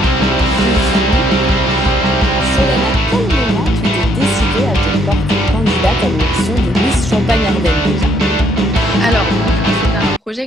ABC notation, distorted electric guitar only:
X:1
M:4/4
L:1/8
Q:1/4=165
K:C
V:1 name="Distorted electric guitar" clef=bass
[C,G,C] [C,G,C] [C,G,C] [C,G,C] [C,G,C] [C,G,C] [C,G,C] [C,G,C] | [C,G,C] [C,G,C] [C,G,C] [C,G,C] [C,G,C] [C,G,C] [C,G,C] [C,G,C] | [K:Am] [A,,E,A,] [A,,E,] [A,,E,A,] [A,,E,] [A,,E,] [A,,E,A,] [A,,E,] [G,,D,G,] | [G,,D,G,] [G,,D,] [G,,D,G,] [G,,D,] [G,,D,] [G,,D,G,] [G,,D,] [E,,B,,E,] |
[E,,B,,E,] [E,,B,,] [E,,B,,E,] [E,,B,,] [E,,B,,] [E,,B,,E,] [E,,B,,] [E,,B,,] | [D,A,D] [D,A,] [D,A,D] [D,A,] [D,A,] [D,A,D] [D,A,] [D,A,] | [A,,E,A,] [A,,E,] [A,,E,A,] [A,,E,] [A,,E,] [A,,E,A,] [A,,E,] [G,,D,G,] |]